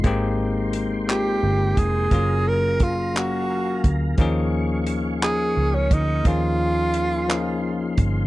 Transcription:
<<
  \new Staff \with { instrumentName = "Tonewheel organ" } { \time 6/8 \key ees \mixolydian \tempo 4. = 58 << { c'''2. | bes''2. | des'''2. | c'''2. | } \\ { <bes' g''>2. | <aes' f''>2.~ | <aes' f''>2.~ | <aes' f''>2. | } >> }
  \new Staff \with { instrumentName = "Tenor saxophone" } { \time 6/8 \key ees \mixolydian r4. g'4 aes'8~ | aes'8 bes'8 f'8 ges'4 r8 | r4. aes'8. des'16 ees'8 | f'2~ f'8 r8 | }
  \new Staff \with { instrumentName = "Tine electric piano" } { \time 6/8 \key ees \mixolydian <aes bes c' ees' g'>4. <aes bes c' ees' f'>4. | <ges bes des' f' aes'>4. <ges bes des' bes' f''>4. | <f bes des' ees' aes'>4. <f bes des' ees' bes'>4. | <f bes des' ees' aes'>4. <f bes des' ees' aes'>4. | }
  \new Staff \with { instrumentName = "Fingered electric bass" } { \clef bass \time 6/8 \key ees \mixolydian aes,,2 g,,8 f,,8 | ges,,2~ ges,,8 d,8 | ees,2 des,8 d,8 | ees,2~ ees,8 g,,8 | }
  \new DrumStaff \with { instrumentName = "Drums" } \drummode { \time 6/8 <hh bd>4 hh8 <hc hh>4 <hh bd>8 | <hh bd>4 <hh bd>8 <hc hh>4 <hh bd>8 | <hh bd>4 hh8 <hc hh>4 <hh bd>8 | <hh bd>4 hh8 <hc hh>4 <hh bd>8 | }
>>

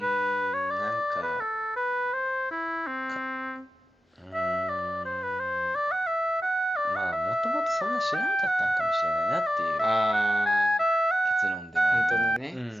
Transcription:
\new Staff \with { instrumentName = "Oboe" } { \time 3/4 \key c \major \tempo 4 = 88 b'8. des''16 d''8. b'16 a'8 b'8 | c''8 e'8 c'4 r4 | \key e \minor e''8 d''8 c''16 b'16 c''8 d''16 fis''16 e''8 | fis''8 d''16 fis''16 e''4 d''8 g''8 |
fis''8 e''4 d''8 e''8 fis''8 | aes''8 e''8 fis''8. r16 fis''8 g''8 | }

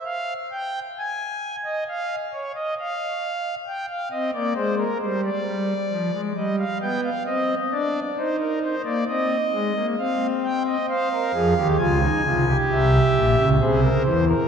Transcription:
<<
  \new Staff \with { instrumentName = "Pipe organ" } { \time 4/4 \key c \phrygian \tempo 4 = 66 << { f''8 g''8 aes''8. ees''16 f''8 des''16 ees''16 f''4 | g''16 f''16 ees''16 d''16 c''16 bes'16 c''16 d''4~ d''16 ees''16 f''16 g''16 f''16 | ees''8 d''8 c''16 bes'16 c''16 d''16 ees''4 f''8 g''16 ees''16 | f''4 aes''4 e''4 c''4 | } \\ { r1 | r8 c'16 bes16 aes8 g8 g8 f16 aes16 g8 b8 | c'8 d'8 ees'8. bes16 c'8 aes16 bes16 c'4 | c''16 bes'16 aes'16 g'16 f'16 ees'16 f'16 g'4~ g'16 aes'16 bes'16 c''16 bes'16 | } >> }
  \new Staff \with { instrumentName = "Pipe organ" } { \clef bass \time 4/4 \key c \phrygian r1 | r1 | r1 | r8 <f, f>16 <ees, ees>16 <des, des>8 <c, c>8 <c, c>8 <bes,, bes,>16 <des, des>16 <c, c>8 <e, e>8 | }
>>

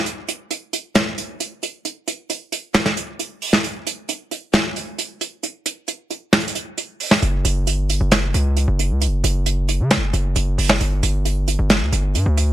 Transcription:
<<
  \new Staff \with { instrumentName = "808-style bass" } { \clef bass \time 4/4 \key g \lydian \tempo 4 = 134 r1 | r1 | r1 | r1 |
fis,,8 fis,,8 g,,8. fis,,8. cis,8. fis,,8 cis,16~ | cis,32 fis,,16. fis,,4~ fis,,16 cis16. fis,,16. fis,,8 fis,,8 fis,,8 | g,,8 g,,4~ g,,16 g,,8 d,16 g,,8 g,16 d,8. | }
  \new DrumStaff \with { instrumentName = "Drums" } \drummode { \time 4/4 hh8 hh8 hh8 hh8 <hh sn>8 hh8 hh8 hh8 | hh8 hh8 hh8 hh8 <hh sn>16 sn16 hh8 hh8 hho16 sn16 | hh8 hh8 hh8 hh8 <hh sn>8 hh8 hh8 hh8 | hh8 hh8 hh8 hh8 \tuplet 3/2 { <hh sn>16 hh16 hh16 hh16 r16 r16 } hh8 hho16 sn16 |
hh8 hh8 hh8 hh8 <hh sn>8 hh8 hh8 hh8 | hh8 hh8 hh8 hh8 <hh sn>8 hh8 hh8 hho16 sn16 | hh8 hh8 hh8 hh8 <hh sn>8 hh8 hh8 hh8 | }
>>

